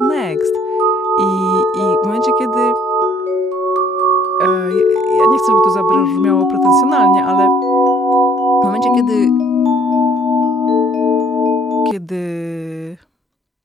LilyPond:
\new Staff \with { instrumentName = "Vibraphone" } { \time 4/4 \key fis \dorian \tempo 4 = 80 << { r4 dis'''8 r2 r8 | r4 d'''8 r4. cis'''8 r8 | r4 b''8 r2 r8 | r4 a''8 r2 r8 | } \\ { \tuplet 3/2 { fis'8 a'8 a''8~ a''8 a''8 dis'''8 a'8 dis''8 a''8 dis'''8 a''8 dis'''8 } | \tuplet 3/2 { fis'8 cis''8 cis'''8~ cis'''8 cis'''8 d'''8 fis'8 a'8 a''8~ a''8 a''8 cis'''8 } | \tuplet 3/2 { cis'8 fis'8 fis''8~ fis''8 fis''8 b''8 fis'8 b'8 fis''8 b''8 fis''8 b''8 } | \tuplet 3/2 { b8 dis'8 dis''8~ dis''8 dis''8 a''8 dis'8 a'8 dis''8 a''8 dis''8 a''8 } | } >> }